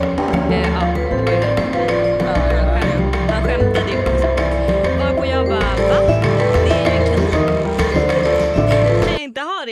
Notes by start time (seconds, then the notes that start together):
Already playing: D#2 C#4 C#5
0.02 high bongo, high conga
0.17 D#2 G4 G5, high conga, high timbale
0.28 D2, low timbale
0.33 C#4 C#5, high bongo, low bongo, high conga, claves
0.39 low timbale
0.49 A3 A4, high bongo, high conga, low timbale
0.64 high bongo, high conga, high timbale, claves
0.79 F4 F5, high conga, high timbale
0.95 B4, high bongo, high conga
1.11 A1 C4 A4 C5, high conga
1.27 F4 C5 F5, high bongo, high conga, high timbale, claves
1.42 C4 C5 D5, high conga, high timbale
1.57 G1 C5, high bongo, low bongo, high conga, high timbale, low timbale
1.73 F4 B4 F5, high conga, high timbale
1.88 F3 F4 D5, high bongo, high conga, high timbale, claves
2.04 D5, high bongo, high conga
2.20 B3 B4, high bongo, high conga, high timbale
2.35 B1 D4 D5, high bongo, high conga, high timbale, claves
2.50 high bongo, high conga
2.66 F4 F5, high conga
2.82 C2 D4 D5, high bongo, low bongo, high conga, high timbale, low timbale, claves
2.98 G3 G4, high bongo, high conga
3.13 high bongo, high conga, high timbale, claves
3.28 E4 E5, high conga, high timbale
3.44 B4, high bongo, high conga
3.60 G2 B3 A4 B4
3.75 E4 E5, high bongo, high conga, high timbale, claves
3.91 B2 C5, high conga, high timbale
4.06 C2, high bongo, low bongo, high conga, high timbale, low timbale
4.22 E4 E5, high conga, high timbale
4.37 E3 E4 D5, high bongo, high conga, high timbale, claves
4.53 high bongo, high conga
4.68 G3 G4, high bongo, high conga, high timbale
4.83 E2 C4 C5, high bongo, high conga, high timbale, claves
5.00 C5
5.17 E4 E5
5.32 C4 A#4 C5
5.46 G3 G4 C5
5.60 A1, high bongo, high conga, high timbale, long guiro, claves
5.77 G3 G4 A4 D5, high conga, high timbale
5.92 high bongo, high conga, short guiro
6.07 A2 E3 E4 E5, high conga, short guiro
6.22 G3 G4 A4 D5, high bongo, high conga, low conga, high timbale, long guiro, claves
6.39 G3 G4 A4 B4, high conga, high timbale
6.54 E2 A4, high bongo, low bongo, high conga, high timbale, short guiro
6.69 E3 E4 D5 E5, high conga, high timbale, short guiro
6.85 E3 E4 C5 E5, high bongo, high conga, high timbale, long guiro, claves
7.01 A#4, high bongo, high conga
7.17 G3 G4 A#4, high bongo, high conga, high timbale, short guiro
7.32 D#2 D#3 D#4 D#5, high bongo, high conga, high timbale, short guiro, claves
7.47 high bongo, high conga, long guiro
7.64 G3 G4 A#4, high conga
7.78 D2 A4, high bongo, low bongo, high conga, high timbale, short guiro, claves
7.92 D3 D4 C5 D5, high bongo, high conga, short guiro
8.09 high bongo, high conga, high timbale, long guiro, claves
8.24 F3 F4 A4 D5, high conga, high timbale
8.40 high bongo, high conga, short guiro
8.54 A1 D3 D4 E5, high conga, short guiro
8.58 D5
8.69 F3 F4 A4 D5, high bongo, high conga, low conga, high timbale, long guiro, claves
8.85 F3 B4, high conga, high timbale
8.89 F4 A4
9.00 G1 A4, high bongo, low bongo, high conga, high timbale, low timbale, short guiro